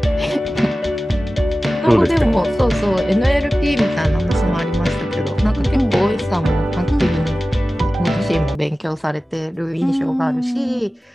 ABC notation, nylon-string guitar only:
X:1
M:4/4
L:1/8
Q:"Swing 16ths" 1/4=112
K:G
V:1 name="Nylon-string guitar"
[D,E,A,DFd] [A,DFd] [D,E,A,DFd] [A,DFd] [A,DFd] [A,DFd] [D,E,A,DFd] [A,DFd] | [D,E,A,DFd] [A,DFd] [D,E,A,DFd] [A,DFd] [A,DFd] [A,DFd] [D,E,A,DFd] [A,DFd] | [G,A,DGB] [DGB] [G,A,DGB] [DGB] [A,DGB] [DGB] [G,A,DGB] [DGB] | [G,A,DGB] [DGB] [G,A,DGB] [DGB] [A,DGB] [DGB] [G,A,DGB] [DGB] |]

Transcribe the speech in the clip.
なんかでもそうそう NLP みたいな話もありましたけどなんか結構大石さんもアクティブに ご自身も勉強されてる印象があるし、